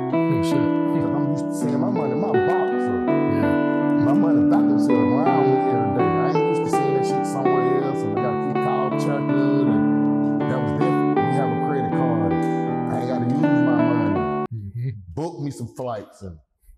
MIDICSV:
0, 0, Header, 1, 2, 480
1, 0, Start_track
1, 0, Tempo, 731707
1, 1539, Time_signature, 4, 2, 24, 8
1, 5846, Tempo, 751880
1, 7766, Tempo, 738007
1, 9418, End_track
2, 0, Start_track
2, 0, Title_t, "Steel-string acoustic guitar"
2, 0, Program_c, 0, 25
2, 0, Note_on_c, 0, 48, 60
2, 0, Note_on_c, 0, 64, 37
2, 0, Note_on_c, 0, 66, 74
2, 79, Note_off_c, 0, 64, 0
2, 80, Note_off_c, 0, 48, 0
2, 81, Note_on_c, 0, 52, 54
2, 85, Note_off_c, 0, 66, 0
2, 87, Note_on_c, 0, 64, 71
2, 337, Note_on_c, 0, 62, 72
2, 559, Note_on_c, 0, 43, 55
2, 814, Note_off_c, 0, 64, 0
2, 1058, Note_on_c, 0, 47, 52
2, 1284, Note_on_c, 0, 69, 80
2, 1299, Note_off_c, 0, 47, 0
2, 1301, Note_on_c, 0, 45, 51
2, 1503, Note_off_c, 0, 43, 0
2, 1507, Note_off_c, 0, 52, 0
2, 1532, Note_off_c, 0, 69, 0
2, 1533, Note_off_c, 0, 62, 0
2, 1535, Note_on_c, 0, 66, 83
2, 1541, Note_off_c, 0, 45, 0
2, 1548, Note_on_c, 0, 43, 63
2, 1781, Note_on_c, 0, 59, 39
2, 2018, Note_on_c, 0, 64, 75
2, 2025, Note_on_c, 0, 50, 53
2, 2245, Note_off_c, 0, 66, 0
2, 2248, Note_on_c, 0, 62, 86
2, 2492, Note_off_c, 0, 50, 0
2, 2500, Note_on_c, 0, 50, 58
2, 2722, Note_off_c, 0, 59, 0
2, 2730, Note_on_c, 0, 59, 40
2, 2736, Note_off_c, 0, 64, 0
2, 2967, Note_off_c, 0, 50, 0
2, 2970, Note_on_c, 0, 45, 54
2, 3203, Note_off_c, 0, 45, 0
2, 3205, Note_on_c, 0, 47, 53
2, 3212, Note_on_c, 0, 71, 86
2, 3423, Note_off_c, 0, 59, 0
2, 3431, Note_off_c, 0, 43, 0
2, 3447, Note_off_c, 0, 47, 0
2, 3448, Note_off_c, 0, 62, 0
2, 3449, Note_off_c, 0, 71, 0
2, 3450, Note_on_c, 0, 48, 64
2, 3451, Note_on_c, 0, 52, 42
2, 3452, Note_on_c, 0, 67, 84
2, 3458, Note_on_c, 0, 55, 45
2, 3465, Note_on_c, 0, 62, 43
2, 3926, Note_off_c, 0, 52, 0
2, 3928, Note_off_c, 0, 67, 0
2, 3929, Note_off_c, 0, 48, 0
2, 3931, Note_on_c, 0, 66, 80
2, 3934, Note_on_c, 0, 52, 57
2, 4163, Note_off_c, 0, 66, 0
2, 4165, Note_on_c, 0, 69, 83
2, 4360, Note_off_c, 0, 69, 0
2, 4369, Note_on_c, 0, 69, 64
2, 4411, Note_off_c, 0, 69, 0
2, 4415, Note_on_c, 0, 67, 90
2, 4418, Note_on_c, 0, 43, 58
2, 4653, Note_off_c, 0, 62, 0
2, 4655, Note_on_c, 0, 62, 41
2, 4881, Note_off_c, 0, 52, 0
2, 4886, Note_off_c, 0, 67, 0
2, 4889, Note_on_c, 0, 52, 60
2, 4889, Note_on_c, 0, 66, 78
2, 5126, Note_off_c, 0, 66, 0
2, 5129, Note_on_c, 0, 67, 74
2, 5339, Note_off_c, 0, 52, 0
2, 5342, Note_off_c, 0, 43, 0
2, 5355, Note_off_c, 0, 67, 0
2, 5358, Note_on_c, 0, 66, 80
2, 5367, Note_off_c, 0, 55, 0
2, 5368, Note_on_c, 0, 38, 60
2, 5604, Note_off_c, 0, 66, 0
2, 5611, Note_on_c, 0, 66, 78
2, 5845, Note_off_c, 0, 66, 0
2, 5848, Note_on_c, 0, 64, 76
2, 5856, Note_on_c, 0, 50, 54
2, 5867, Note_off_c, 0, 62, 0
2, 6088, Note_on_c, 0, 62, 65
2, 6329, Note_on_c, 0, 45, 52
2, 6788, Note_off_c, 0, 50, 0
2, 6790, Note_off_c, 0, 62, 0
2, 6795, Note_on_c, 0, 50, 55
2, 6797, Note_off_c, 0, 64, 0
2, 6799, Note_on_c, 0, 62, 70
2, 6800, Note_on_c, 0, 66, 40
2, 6810, Note_off_c, 0, 45, 0
2, 7043, Note_off_c, 0, 62, 0
2, 7050, Note_off_c, 0, 66, 0
2, 7051, Note_on_c, 0, 62, 37
2, 7058, Note_on_c, 0, 66, 72
2, 7264, Note_off_c, 0, 62, 0
2, 7281, Note_off_c, 0, 38, 0
2, 7282, Note_off_c, 0, 66, 0
2, 7284, Note_on_c, 0, 40, 68
2, 7284, Note_on_c, 0, 67, 77
2, 7763, Note_off_c, 0, 50, 0
2, 7766, Note_on_c, 0, 52, 58
2, 7769, Note_on_c, 0, 62, 43
2, 8007, Note_off_c, 0, 67, 0
2, 8018, Note_on_c, 0, 67, 83
2, 8254, Note_on_c, 0, 47, 57
2, 8714, Note_off_c, 0, 52, 0
2, 8722, Note_on_c, 0, 52, 62
2, 8732, Note_off_c, 0, 47, 0
2, 8742, Note_off_c, 0, 62, 0
2, 8750, Note_on_c, 0, 62, 73
2, 8973, Note_off_c, 0, 67, 0
2, 8982, Note_on_c, 0, 64, 77
2, 9177, Note_off_c, 0, 52, 0
2, 9178, Note_off_c, 0, 40, 0
2, 9216, Note_off_c, 0, 64, 0
2, 9217, Note_on_c, 0, 38, 67
2, 9220, Note_off_c, 0, 62, 0
2, 9222, Note_on_c, 0, 66, 76
2, 9418, Note_off_c, 0, 38, 0
2, 9418, Note_off_c, 0, 66, 0
2, 9418, End_track
0, 0, End_of_file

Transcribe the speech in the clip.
Oh shit. Because I'm used to seeing my money in my box. So Yeah. My money seal around me every day. I ain't used to seeing that shit somewhere else, and I got to keep call checking. And that was different. Me having a credit card, I ain't got to use my money. hmm Book me some flights and